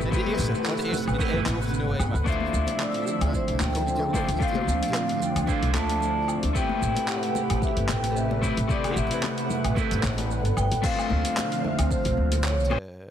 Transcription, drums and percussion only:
0.01 shaker
0.12 kick, shaker
0.27 high conga
0.39 low conga, shaker
0.55 shaker
0.66 clap, shaker
0.81 shaker
0.92 low conga, shaker
1.08 low woodblock, shaker
1.19 kick, shaker
1.45 clap, high conga, shaker
1.62 shaker
1.74 shaker
1.99 low woodblock, shaker
2.15 shaker
2.26 kick, muted conga, shaker
2.40 high conga
2.54 shaker
2.67 open hi-hat, muted conga, shaker
2.80 clap, shaker
2.94 open hi-hat
3.07 shaker
3.21 open hi-hat, muted conga, low woodblock, shaker
3.33 kick, shaker
3.48 open hi-hat
3.60 clap, muted conga, high conga, shaker
3.75 open hi-hat, shaker
3.88 shaker
4.14 kick, muted conga, low conga, shaker
4.29 open hi-hat, shaker
4.40 kick, shaker
4.55 muted conga, high conga
4.68 shaker
4.83 open hi-hat, shaker
4.94 clap, shaker
5.09 open hi-hat, muted conga
5.22 low conga, shaker
5.36 open hi-hat, low woodblock, shaker
5.47 kick, muted conga, shaker
5.63 open hi-hat
5.74 clap, high conga, shaker
5.89 open hi-hat, shaker
6.00 muted conga, shaker
6.28 low woodblock, shaker
6.43 open hi-hat, muted conga, shaker
6.55 kick, shaker
6.69 high conga
6.83 shaker
6.96 open hi-hat, muted conga, shaker
7.08 clap, shaker
7.23 open hi-hat
7.35 muted conga, shaker
7.50 open hi-hat, low woodblock, shaker
7.62 kick, shaker
7.77 open hi-hat
7.89 clap, muted conga, high conga, shaker
8.04 open hi-hat, shaker
8.17 shaker
8.31 muted conga
8.42 kick, low conga, shaker
8.57 open hi-hat, shaker
8.69 kick, shaker
8.84 open hi-hat, muted conga, high conga, low woodblock, shaker
8.97 shaker
9.11 open hi-hat, shaker
9.23 clap, muted conga, shaker
9.38 open hi-hat, shaker
9.49 low conga, shaker
9.64 open hi-hat, low woodblock, shaker
9.76 kick, muted conga, shaker
9.91 open hi-hat
10.03 kick, clap, high conga, shaker
10.18 open hi-hat, muted conga, shaker
10.31 shaker
10.45 open hi-hat, shaker
10.57 low woodblock, shaker
10.72 open hi-hat, muted conga, shaker
10.84 kick, crash, muted conga, shaker
10.99 low woodblock, shaker
11.10 high conga, low conga
11.25 open hi-hat, shaker
11.37 clap, muted conga, shaker
11.52 open hi-hat, shaker
11.64 high conga, low conga
11.79 open hi-hat, muted conga, low woodblock, shaker
11.91 kick, shaker
12.05 open hi-hat, shaker
12.17 high conga
12.32 open hi-hat, muted conga, shaker
12.44 clap, shaker
12.60 shaker
12.71 muted conga, high conga, low woodblock

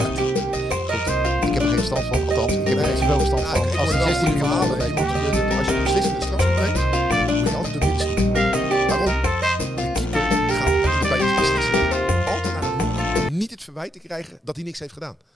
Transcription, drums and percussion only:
0.00 high bongo, high conga, long guiro, maracas
0.18 high conga, claves, maracas
0.36 high bongo, high conga, short guiro, maracas
0.53 high bongo, short guiro, maracas
0.71 high bongo, high conga, long guiro, claves, maracas
0.89 high bongo, high conga, maracas
1.07 high bongo, low bongo, high conga, short guiro, maracas
1.25 high bongo, high conga, short guiro, maracas
1.42 high bongo, high conga, long guiro, claves, maracas
1.60 high conga, maracas
1.78 high bongo, high conga, short guiro, maracas
1.96 high bongo, short guiro, maracas
2.13 high bongo, high conga, low conga, long guiro, claves, maracas
2.31 high bongo, high conga, maracas
2.49 high bongo, low bongo, high conga, short guiro, claves, maracas
2.66 high bongo, high conga, short guiro, maracas
2.84 high bongo, long guiro, maracas
3.02 high conga, claves, maracas
3.19 high bongo, high conga, short guiro, maracas
3.37 high bongo, short guiro, maracas
3.55 high bongo, high conga, long guiro, claves, maracas
3.73 high bongo, high conga, maracas
3.91 high bongo, low bongo, high conga, short guiro, maracas
4.09 high bongo, high conga, short guiro, maracas
4.26 high bongo, high conga, long guiro, claves, maracas
4.44 high conga, maracas
4.62 high bongo, high conga, short guiro, maracas
4.80 high bongo, short guiro, maracas
4.97 high bongo, high conga, low conga, long guiro, claves, maracas
5.15 high bongo, high conga, low conga, maracas
5.33 high bongo, low bongo, high conga, short guiro, claves, maracas
5.51 high bongo, high conga, short guiro, maracas
5.68 high bongo, high conga, long guiro, maracas
5.86 high conga, claves, maracas
6.04 high bongo, high conga, short guiro, maracas
6.22 high bongo, short guiro, maracas
6.39 high bongo, high conga, long guiro, claves, maracas
6.57 high bongo, high conga, maracas
6.75 high bongo, low bongo, high conga, short guiro, maracas
6.93 high bongo, high conga, short guiro, maracas
7.10 high bongo, high conga, long guiro, claves, maracas
7.28 high conga, maracas
7.46 high bongo, high conga, short guiro, maracas
7.64 high bongo, short guiro, maracas
7.82 high bongo, high conga, low conga, long guiro, claves, maracas
8.00 high bongo, high conga, maracas
8.17 high bongo, low bongo, high conga, short guiro, claves, maracas
8.35 high bongo, high conga, short guiro, maracas
8.53 high bongo, long guiro, maracas
8.71 high conga, claves, maracas
8.89 high bongo, high conga, short guiro, maracas
9.06 high bongo, short guiro, maracas
9.24 high bongo, high conga, long guiro, claves, maracas
9.42 high bongo, high conga, maracas
9.60 high bongo, low bongo, high conga, short guiro, maracas
9.77 high bongo, high conga, short guiro, maracas
9.95 high bongo, high conga, long guiro, maracas
10.13 high conga, maracas
10.31 high bongo, high conga, short guiro, maracas
10.49 high bongo, short guiro, maracas
10.66 high bongo, high conga, low conga, long guiro, maracas
10.85 high bongo, high conga, low conga, maracas
11.02 high bongo, low bongo, high conga, short guiro, maracas
11.20 high bongo, high conga, short guiro, maracas
11.38 high bongo, high conga, long guiro, maracas
11.56 high conga, maracas
11.74 high bongo, high conga, short guiro, maracas
11.91 high bongo, short guiro, maracas
12.09 high bongo, high conga, long guiro, maracas
12.27 high bongo, high conga, maracas
12.44 high bongo, low bongo, high conga, short guiro, maracas
12.62 high bongo, high conga, short guiro, maracas
12.80 high bongo, high conga, long guiro, maracas
12.98 high conga, maracas
13.15 high bongo, high conga, short guiro, maracas

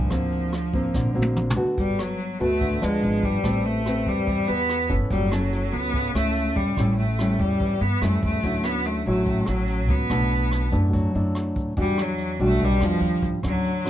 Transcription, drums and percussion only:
0.10 kick, cross-stick, closed hi-hat
0.32 closed hi-hat
0.53 cross-stick, closed hi-hat
0.74 kick, closed hi-hat
0.94 kick, snare
1.22 high tom
1.36 mid tom
1.50 mid tom
1.78 kick, closed hi-hat
1.99 cross-stick, closed hi-hat
2.20 closed hi-hat
2.41 closed hi-hat
2.61 kick, closed hi-hat
2.82 cross-stick, closed hi-hat
3.02 closed hi-hat
3.23 kick, closed hi-hat
3.44 kick, cross-stick, closed hi-hat
3.65 closed hi-hat
3.86 cross-stick, closed hi-hat
4.06 kick, closed hi-hat
4.27 kick, closed hi-hat
4.49 closed hi-hat
4.69 cross-stick, closed hi-hat
4.90 kick, closed hi-hat
5.11 kick, closed hi-hat
5.32 cross-stick, closed hi-hat
5.53 closed hi-hat
5.74 closed hi-hat
5.94 kick, closed hi-hat
6.15 cross-stick, closed hi-hat
6.35 closed hi-hat
6.56 kick, closed hi-hat
6.77 kick, cross-stick, closed hi-hat
6.98 closed hi-hat
7.19 cross-stick, closed hi-hat
7.39 kick, closed hi-hat
7.60 kick, closed hi-hat
7.81 closed hi-hat
8.02 cross-stick, closed hi-hat
8.23 kick, closed hi-hat
8.43 kick, closed hi-hat
8.64 cross-stick, closed hi-hat
8.84 closed hi-hat
9.05 closed hi-hat
9.26 kick, closed hi-hat
9.46 cross-stick, closed hi-hat
9.68 closed hi-hat
9.89 kick, closed hi-hat
10.10 kick, cross-stick, closed hi-hat
10.31 closed hi-hat
10.51 cross-stick, closed hi-hat
10.73 kick, closed hi-hat
10.93 kick, closed hi-hat
11.14 closed hi-hat
11.35 cross-stick, closed hi-hat
11.56 kick, closed hi-hat
11.77 kick, closed hi-hat
11.98 cross-stick, closed hi-hat
12.18 closed hi-hat
12.39 closed hi-hat
12.60 kick, closed hi-hat
12.80 cross-stick, closed hi-hat
13.01 closed hi-hat
13.22 kick, closed hi-hat
13.43 kick, cross-stick, closed hi-hat
13.64 closed hi-hat
13.85 cross-stick, closed hi-hat

